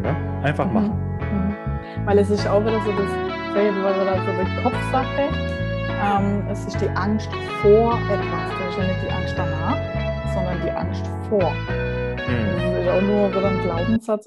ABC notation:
X:1
M:4/4
L:1/16
Q:"Swing 16ths" 1/4=103
K:Alyd
V:1 name="Electric slide guitar"
z16 | z2 E F3 E2 E2 F2 A2 A2 | B2 c2 c6 z6 | z2 F G3 F2 F2 G2 c2 c2- |
c2 e2 e6 z4 B2- | B3 c3 d2 B3 A3 c2 |]
V:2 name="Clean electric guitar" clef=bass
[F,,C,E,A,C]8 [C,E,A,C]2 [E,A,C]6 | [A,,F,CE]8 [A,,F,CE]8 | [A,,F,CE]8 [A,,F,CE]6 [F,,C,E,A,E]2- | [F,,C,E,A,E]8 [F,,C,E,A,E]8 |
[F,,C,E,A,E]4 [C,E,A,E]4 [F,,C,E,A,E]6 [E,A,E]2 | [B,,F,A,D]4 [B,,F,A,D]4 [B,,F,A,D]8 |]
V:3 name="Fingered electric bass" clef=bass
F,,,4 E,,,2 F,,,2 E,,, E,, z C,, z A,,, F,,2 | A,,,4 E,,2 C,,6 A,,2 F,,2 | A,,,4 E,,2 A,,,4 A,,,4 F,,,2- | F,,,4 C,,2 A,,,6 G,,,2 E,,,2 |
F,,,4 C,,2 C,,4 F,,4 A,,,2 | B,,,4 F,,,2 B,,,6 A,,,2 A,,,2 |]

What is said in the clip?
ne? Einfach mhm. machen. Mhm. Weil es ist auch wieder so das, ich sage jetzt mal wieder so eine Kopfsache. Ähm, es ist die Angst vor etwas. Du hast ja nicht die Angst danach, sondern die Angst vor. Mhm. Das ist auch nur wieder ein Glaubenssatz